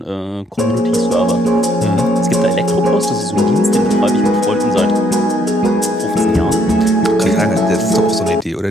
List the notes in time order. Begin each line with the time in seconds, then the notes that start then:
0.58 F3 A#3 C#4 G#4 C5 C#5 G#5, shaker
0.77 shaker
0.93 A#4, shaker
1.10 A#3 G#4 C5 C#5, shaker
1.29 shaker
1.45 A#3 G#4 C5 C#5, shaker
1.63 C5, shaker
1.81 shaker
1.97 A#3 G#4 C5 C#5, shaker
2.16 shaker
2.32 A#3 G#4 C5 C#5, shaker
2.51 shaker
2.68 G#4, shaker
2.84 A#3 G#4 C5 C#5, shaker
3.03 F#3 B3 D#4, shaker
3.21 shaker
3.36 G#3 F#4 G#4 A#4 B4, shaker
3.56 shaker
3.73 A#4, shaker
3.89 G#3 B3 F#4 A#4, shaker
4.08 shaker
4.23 G#3 F#4 A#4 B4, shaker
4.43 B4, shaker
4.60 shaker
4.76 G#3 F#4 A#4 B4 D#5, shaker
4.95 shaker
5.11 G#3 F#4 A#4 B4, shaker
5.30 shaker
5.47 G#4, shaker
5.63 G#3 F#4 A#4 B4, shaker
5.82 F#3 A3 C#4 E4, shaker
6.00 shaker
6.15 F#3 A3 E4 G#4, shaker
6.35 low conga, shaker
6.52 A4, shaker
6.67 F#3 A3 E4 G#5, high conga, shaker
6.87 shaker
7.03 F#3 E4 G#4 A4, shaker
7.21 C#5, shaker
7.40 shaker
7.55 F#3 E4 G#4 A4 E5, shaker
7.74 shaker
7.90 F#3 E4 G#4 A4, shaker
8.09 shaker
8.26 G#4, shaker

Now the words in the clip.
äh, Community-Server. Hm. Es gibt da Elektropost, das ist so ein Dienst, den betreibe ich mit Freunden seit 15 Jahren. Ich kann sagen, das ist doch auch so eine Idee, oder?